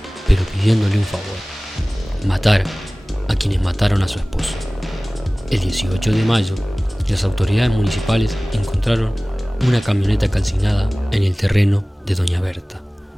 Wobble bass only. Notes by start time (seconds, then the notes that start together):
1.78 E1
3.09 G1
3.96 B1
4.39 E1
4.83 E1
5.26 E1
6.57 G1
7.44 B1
7.65 E1
8.09 E1
8.20 G1
8.42 E1
8.74 F1
10.04 A1
10.91 C2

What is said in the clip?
pero pidiéndole un favor, matar a quienes mataron a su esposo. El 18 de mayo, las autoridades municipales encontraron una camioneta calcinada en el terreno de Doña Berta.